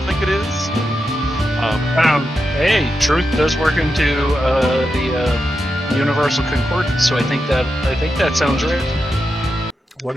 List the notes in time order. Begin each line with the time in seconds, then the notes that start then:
0.09 D2 D3 A3 D4 A4 D5, kick, closed hi-hat
0.42 F#2, closed hi-hat
0.73 A2 D3 A3 D4, snare, closed hi-hat
1.07 C3 D3 A3 D4, closed hi-hat
1.23 kick
1.39 A2 D3 A3 D4 D5 F#5, kick, closed hi-hat
1.71 B2, kick, closed hi-hat
1.83 D5 F#5
2.03 D3 A3 D4 D5 F5, snare, closed hi-hat
2.35 G1 G2 D3 G3 D5 G5, kick, closed hi-hat
2.67 G1 G2 D3 G3 G5 A5, closed hi-hat
3.01 C2 D5 G5, closed hi-hat
3.32 G1 G2 D3 G3, snare, closed hi-hat
3.65 B1 G2 D3 G3, closed hi-hat
3.81 kick
3.96 C2 G2 D3 G3, kick, closed hi-hat
4.29 kick, closed hi-hat
4.62 E2 G2 D3 G3 G4 B4, snare, closed hi-hat
4.94 E2 G2 D3 G3 A4 D5, kick, closed hi-hat
5.26 D2 D3 A3 D4 D5 F5, kick, closed hi-hat
5.58 F#2, closed hi-hat
5.90 A2 D3 A3 D4 D5 F#5, snare, closed hi-hat
6.22 C3 D3 A3 D4 D5 F5, closed hi-hat
6.39 kick
6.55 A2 D3 A3 D4, kick, closed hi-hat
6.87 B2 D5 F#5, kick, closed hi-hat
7.19 D3 A3 D4 A4 D5, snare, closed hi-hat
7.51 D2 D3 A3 D4 C5 F5, kick, closed hi-hat
7.83 C2 C3 G3 C4 C5 E5, kick, closed hi-hat
8.16 E2 A4 D5, closed hi-hat
8.47 C2 C3 G3 C4 C5 E5, snare, closed hi-hat
8.80 G1 C3 G3 C4, closed hi-hat
8.96 kick
9.12 A1 A2 E3 A3, kick, closed hi-hat
9.44 kick, closed hi-hat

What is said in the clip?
think it is? Um, Um, hey, truth does work into uh, the uh, universal concordance, so I think that I think that sounds right. What